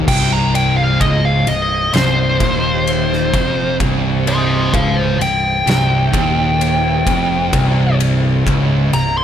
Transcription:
0.07 C1 C2 G5, kick, crash
0.33 A#5
0.55 G5, ride
0.77 F5
1.00 C#1 C#2 D#5, kick, ride
1.25 F5
1.47 C1 C2 D#5, ride
1.93 C1 C2 C5, snare, ride
2.40 D#1 D#2, kick, ride
2.87 ride
3.13 snare
3.33 F1 F2, kick, ride
3.80 C1 C2, kick, ride
4.27 C5 D#5, ride
4.73 C#1 C#2 C5 F5, kick, ride
5.19 C1 C2 G5, ride
5.66 C1 C2, snare, ride
6.13 D#1 D#2, kick, ride
6.61 ride
7.06 F1 F2, kick, ride
7.52 C1 C2, kick, ride
8.00 ride
8.45 C#1 C#2, kick, ride
8.92 C1 C2 A#5, ride
9.18 C6

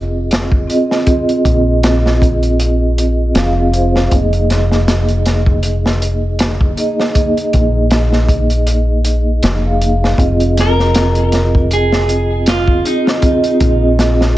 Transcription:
Already playing: F1 C4 F4 G#4 D#5
0.31 snare, closed hi-hat
0.52 kick
0.67 C4 F4 G#4 D#5, closed hi-hat
0.91 snare
1.04 C4 F4, kick, closed hi-hat
1.08 G#4 D#5
1.29 closed hi-hat
1.45 A#1, kick, closed hi-hat
1.83 snare, closed hi-hat
2.06 snare
2.22 kick, closed hi-hat
2.43 closed hi-hat
2.60 closed hi-hat
2.98 closed hi-hat
3.34 F1 C4 F4 G#4, snare, closed hi-hat
3.72 C4 F4 G#4 C5, closed hi-hat
3.96 snare
4.10 F1 A#3 D#4 G#4, kick, closed hi-hat
4.16 D#5
4.33 closed hi-hat
4.50 snare, closed hi-hat
4.71 snare
4.88 snare, closed hi-hat
5.08 closed hi-hat
5.26 snare, closed hi-hat
5.46 kick
5.63 closed hi-hat
5.86 snare
6.02 closed hi-hat
6.39 snare, closed hi-hat
6.61 kick
6.77 A#3 D#4 G#4 D#5, closed hi-hat
7.00 snare
7.13 A#3 D#4 G#4, kick, closed hi-hat
7.19 D#5
7.37 closed hi-hat
7.53 A#1, kick, closed hi-hat
7.91 snare, closed hi-hat
8.13 snare
8.29 kick, closed hi-hat
8.50 closed hi-hat
8.67 closed hi-hat
9.05 closed hi-hat
9.43 F1, snare, closed hi-hat
9.63 A#3 D#4 G#4 F5
9.81 closed hi-hat
10.04 snare
10.16 F1 C4 F4, kick, closed hi-hat
10.20 G#4 D#5
10.40 closed hi-hat
10.57 A#4, snare, closed hi-hat
10.79 snare
10.94 snare, closed hi-hat
11.15 closed hi-hat
11.32 snare, closed hi-hat
11.55 kick
11.71 G#4, closed hi-hat
11.92 snare
12.09 closed hi-hat
12.46 F4, snare, closed hi-hat
12.68 kick
12.83 C4 D#4 F4 G#4 D#5, closed hi-hat
13.07 snare
13.20 C4 F4 G#4, kick, closed hi-hat
13.26 D#5
13.44 closed hi-hat
13.60 A#1, kick, closed hi-hat
13.99 snare, closed hi-hat
14.21 snare

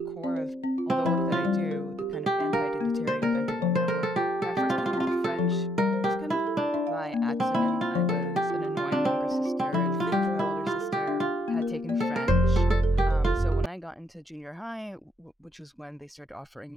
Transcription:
Already playing: G4
0.24 C4 D5
0.36 C5
0.63 C4
0.78 F4
0.90 C4
1.05 F3 E4
1.18 G4
1.32 F4
1.45 G3 D5
1.59 C5
1.71 A#4
1.99 G4
2.13 A4
2.26 G4
2.40 D4 E5
2.53 A#4 F5
2.80 A#3
2.95 A#4
3.07 C5
3.22 A#3 A#4 D5
3.35 C5
3.48 A4
3.62 F3 C5
3.75 A#4 C5
3.88 A4 A#4
4.03 A4
4.16 F4 G4
4.42 A4
4.57 C4 G4 D5
4.70 F4 C5
4.78 F4
4.86 F4
4.93 F4
4.97 C4 F4
5.07 F4
5.12 F4
5.24 A4
5.39 F3 A4
5.52 G4
5.78 G3 A#4 D5
5.93 C5
6.04 G4 A#4
6.30 E4 G4
6.47 A4
6.57 D4
6.74 D4 E5
6.87 F5
7.13 A#3
7.28 A#4
7.40 C4
7.54 A#3 E4 D5
7.68 C5
7.81 F4
7.95 F3 C5
8.09 A4 A#4
8.23 A4
8.36 G4
8.50 F4
8.65 G4
8.77 F4
8.92 C4 D4 D5
9.05 C4 C5
9.31 C4
9.45 F4
9.60 C4
9.73 F3 E4 A4
9.86 G4
10.00 F4
10.12 G3 G4 D5
10.27 C5
10.39 E4 A#4
10.67 F4 G4
10.81 A4
10.92 G4
11.07 D4 E5
11.20 F4 F5
11.48 A#3
11.62 A#4
11.89 A#3 D5
12.00 A4 C5
12.16 A#4
12.28 F1 F3 C5
12.43 G4
12.56 F4 A4
12.70 A4 D5
12.83 A4
12.98 G4 A#4
13.11 C5
13.24 F4 A4
13.37 F1
13.52 G4

